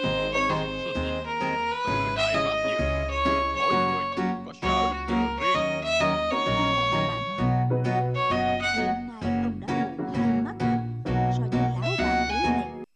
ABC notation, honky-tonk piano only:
X:1
M:4/4
L:1/8
Q:"Swing" 1/4=131
K:B
V:1 name="Honky-tonk piano"
z [G,^B,DG^B]3 z4 | z3 [G,CEGc]3 [G,CEGc] z | [A,CFAc] z6 z | z3 [A,CDFA]3 z2 |
z [F,B,DFB]3 z4 | z3 [F,A,CEF]3 z2 | [F,A,B,DF]3 z3 [F,A,B,DG]2 |]